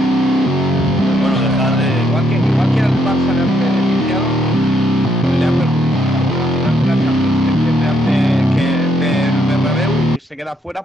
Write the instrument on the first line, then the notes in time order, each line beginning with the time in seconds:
distorted electric guitar
Already playing: C2 G2 C3
0.47 F#2 C#3 F#3
0.99 C2 G2 C3
1.35 C2 G2 C3
1.89 D#2 A#2 D#3
2.42 C2 G2 C3
2.95 F2 C3 F3
3.47 C2 G2 C3
4.00 D#2 A#2 D#3
4.53 C2 G2 C3
5.05 A#2 F3
5.23 F2 C3 F3
5.59 D#2 A#2 D#3
5.93 C2 G2 C3
6.30 F2 C3 F3
6.66 D#2 A#2
6.84 C3 G3
6.99 C2 G2 C3
7.55 D#2 A#2 D#3
8.06 C2 G2 C3
8.60 F2 C3 F3
9.13 C2 G2 C3
9.66 D#2 A#2 D#3